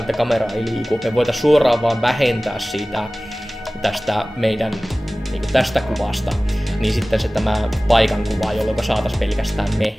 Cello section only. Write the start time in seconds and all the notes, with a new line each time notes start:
Already playing: G#3 D#4 A#4 F#5
4.90 G#3 D#4 G#4 A#4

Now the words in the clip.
että kamera ei liiku, me voitaisiin suoraan vaan vähentää siitä tästä meidän niin kuin tästä kuvasta, mm. niin sitten se tämä paikan kuva, jolloin saataisiin pelkästään me,